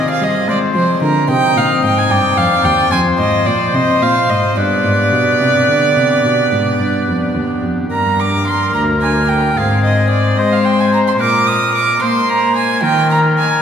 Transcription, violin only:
0.10 F5
0.23 D#5
0.50 D5
0.75 C5
1.03 A#4
1.30 G5
1.57 F5
1.85 G5
1.98 G#5
2.10 G5
2.37 F5
2.64 G5
2.92 G#5
3.19 D#5
3.46 D5
3.74 D#5
4.02 F5
4.29 D#5
4.57 D5
7.92 A#5
8.20 D6
8.47 C6
8.74 A#5
9.01 G#5
9.29 G5
9.57 F5
9.84 D#5
10.10 D5
10.37 D#5
10.52 F5
10.65 G5
10.80 G#5
10.93 A#5
11.08 C6
11.20 D6
11.47 D#6
11.75 D6
12.02 C6
12.29 A#5
12.56 G#5
12.83 G5
13.11 A#5
13.38 G#5

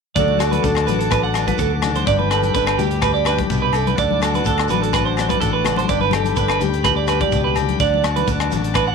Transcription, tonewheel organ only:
0.16 F#5 A5 D6
2.06 G5 B5
3.96 F#5 A5
5.90 G5 B5
7.81 F#5 A5

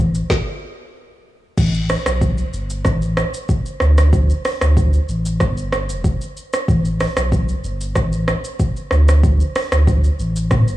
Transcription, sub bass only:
Already playing: A1
1.57 A1
2.06 B1
2.53 G1
2.85 A1
3.81 D2
4.61 D2
5.08 A1
5.41 G1
5.89 E1
6.68 A1
7.17 B1
7.64 G1
7.96 A1
8.91 D2
9.72 D2
10.19 A1
10.51 G1

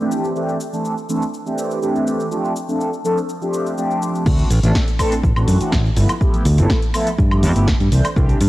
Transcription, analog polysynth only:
Already playing: E3 A3 C4 D4 G4
0.35 E3 A3 C4 D4 G4
0.72 E3 A3 C4 D4 A4
1.09 E3 A3 C4 D4 A4
1.45 E3 A3 C4 D4 G4
1.81 E3 A3 C4 D4 G4
2.30 F3 A3 C4 D4 G4
2.68 F3 A3 C4 D4 A4
3.04 F3 A3 C4 D4 A4
3.41 F3 A3 C4 D4 G4
3.77 F3 A3 C4 D4 G4
4.26 C4 D4 F#4
4.63 E3 A3 C4 D4 A4
4.99 E3 A3 C4 D4 A4
5.36 E3 A3 C4 D4 F#4
5.60 E3 A3 C4 D4 F#4
5.96 F3 A3 B3 E4 B4
6.21 F3 A3 B3 E4 G4
6.58 F3 A3 B3 E4 A4
6.94 F3 A3 B3 E4 A4
7.31 F3 A3 B3 E4 G4
7.55 F3 A3 B3 E4 G4
7.91 E3 A3 C4 D4 C5
8.16 E3 A3 C4 D4 G4

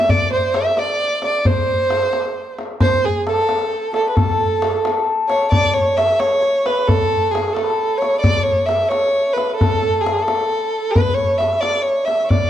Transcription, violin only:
Already playing: E5
0.10 D5
0.32 C5
0.55 E5
0.79 D5
1.24 D5
1.45 C5
2.81 C5
3.05 G#4
3.29 A4
3.94 A4
4.09 B4
4.15 A4
5.28 C#5
5.51 D5
5.73 C#5
5.97 E5
6.19 C#5
6.66 B4
6.87 A4
7.31 G#4
7.53 A4
7.97 C#5
8.20 D5
8.43 C#5
8.66 E5
8.88 C#5
9.33 B4
9.55 A4
10.01 G#4
10.23 A4
10.90 B4
11.14 C#5
11.38 E5
11.61 D5
11.82 C#5
12.05 E5
12.29 D5

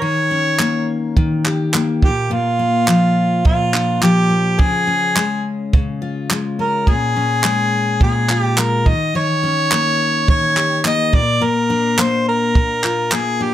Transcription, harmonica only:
0.03 C#5
2.04 G4
2.33 F4
3.46 F4
4.03 G4
4.60 G#4
6.60 A#4
6.88 G#4
8.03 G#4
8.41 G4
8.59 A#4
8.88 D#5
9.16 C#5
10.29 C#5
10.87 D#5
11.15 D5
11.43 A#4
12.00 C5
12.28 A#4
13.13 G#4
13.42 G4

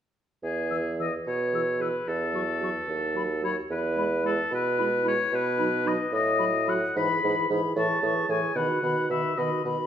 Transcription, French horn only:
0.71 E3
1.00 E3
1.54 E3
1.80 E3
2.33 F#3
2.61 F#3
3.14 F#3
3.43 F#3
3.96 G#3
4.24 G#3
4.80 G#3
5.06 G#3
5.60 F#3
5.86 F#3
6.40 F#3
6.68 F#3
6.97 E3
7.24 E3
7.50 E3
7.76 E3
8.03 E3
8.29 E3
8.56 D#3
8.82 D#3
9.11 D#3
9.38 D#3
9.64 D#3

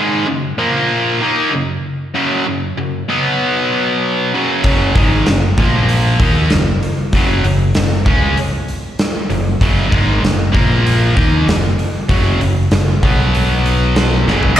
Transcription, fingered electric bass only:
4.64 F#1
4.95 G#1
5.28 F#1
5.58 A#1
6.20 D#2
6.51 F#1
7.12 F#1
7.45 F#1
7.76 F#1
8.06 C#2
9.30 F#1
9.61 F#1
9.92 G#1
10.23 F#1
10.54 A#1
11.17 D#2
11.47 F#1
12.09 F#1
12.40 F#1
12.72 F#1
13.03 B1
14.26 F#1

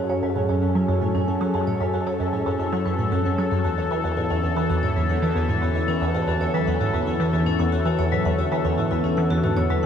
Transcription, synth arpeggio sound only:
0.10 F#3
0.23 F#2
0.36 A2
0.49 F#2
0.62 F#2
0.75 F#3
0.88 F#2
1.01 A2
1.15 F#2
1.28 F#2
1.41 F#3
1.54 F#2
1.67 A2
1.80 F#2
1.94 F#2
2.07 F#3
2.20 F#2
2.33 A2
2.46 F#2
2.59 F#2
2.73 F#3
2.86 F#2
2.99 A2
3.12 F#2
3.25 F#2
3.38 F#3
3.52 F#2
3.65 E2
3.78 E2
3.91 E3
4.04 E2
4.17 G#2
4.30 E2
4.43 E2
4.57 E3
4.70 E2
4.83 G#2
4.96 E2
5.09 E2
5.22 E3
5.36 E2
5.49 G#2
5.62 E2
5.75 E2
5.88 E3
6.01 E2
6.15 G#2
6.27 E2
6.41 E2
6.54 E3
6.67 E2
6.80 G#2
6.93 E2
7.07 E2
7.20 E3
7.33 E2
7.46 G#2
7.59 E2
7.73 E2
7.86 E3
7.99 E2
8.12 G#2
8.25 E2
8.38 E2
8.52 E3
8.65 E2
8.78 G#2
8.91 E2
9.04 E2
9.18 E3
9.31 E2
9.44 G#2
9.57 E2
9.70 E2

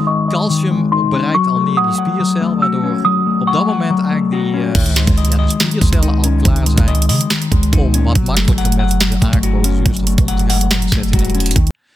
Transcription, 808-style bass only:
4.75 C#2
5.07 C#2
5.81 C#2
5.93 C#2
6.45 C#2
6.78 C#2
7.09 C#3
7.52 C#2
7.73 C#2
8.05 E2
8.15 F#1
8.48 F#1
9.22 F#1
9.33 F#1
9.86 F#1
10.18 F#1
10.92 F#1
11.13 E1
11.56 C#2

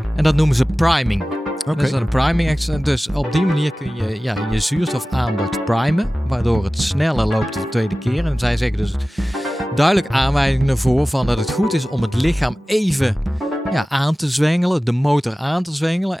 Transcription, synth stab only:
1.20 D4 F4 G4 A#4 C5
1.31 D4 F4 G4 A#4 C5
1.46 D4 F4 G4 A#4 C5
3.23 D4 F#4 G4 A4 B4
3.34 D4 F#4 G4 A4 B4
3.49 D4 F#4 G4 A4 B4
4.36 D4 F#4 G4 A4 B4
4.87 D4 F#4 G4 A4 D5
5.27 D4 E4 F#4 A4 C#5
5.38 D4 E4 F#4 A4 C#5
5.52 D4 E4 F#4 A4 C#5
7.30 C#4 E4 G4 A4 C#5
7.41 C#4 E4 G4 A4 C#5
7.56 C#4 E4 G4 A4 C#5
9.34 D4 F4 G4 A#4 C5
9.45 D4 F4 G4 A#4 C5
9.59 D4 F4 G4 A#4 C5
11.37 D4 F#4 G4 A4 B4
11.48 D4 F#4 G4 A4 B4
11.63 D4 F#4 G4 A4 B4
13.40 D4 E4 F#4 A4 C#5
13.51 D4 E4 F#4 A4 C#5
13.66 D4 E4 F#4 A4 C#5

